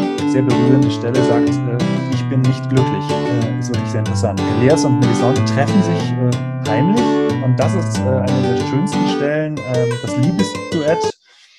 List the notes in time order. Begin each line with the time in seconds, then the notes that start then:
0.02 B3 G4
0.18 D3
0.50 D3 A3 D4 F#4
0.66 D4 F#4
0.82 A2
1.14 D3 A3 D4 F#4
1.31 D4 F#4
1.47 C3
1.79 E3 G3 C4 E4
1.96 C4 E4
2.12 B2
2.44 C3
2.77 D3
3.09 D3 A3 D4 F#4
3.25 D4 F#4
3.42 B2
3.74 A2
4.06 G2
4.37 D3 G3 B3 G4
4.70 D3
5.02 D3 G3 B3 G4
5.19 B3 G4
5.36 A2
5.68 E3 A3 C4 E4
6.00 B2
6.32 C3
6.65 D3
6.96 D3 A3 D4 F#4
7.29 B2
7.61 A2
7.95 G2
8.27 D3 G3 B3 G4
8.43 B3 G4
8.60 D3
8.92 D3 G3 B3 G4
9.08 B3 G4
9.57 C5
9.74 A#4
9.91 B4
10.07 D4
10.23 G4
10.39 B4
10.55 C5
10.72 B4
10.88 A4
11.04 G#4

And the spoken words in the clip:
sehr berührende Stelle sagt, äh, ich bin nicht glücklich. Äh, ist wirklich sehr interessant. Peleas und Melisande treffen sich äh, heimlich und das ist äh, eine der schönsten Stellen. Ähm, das Liebesduett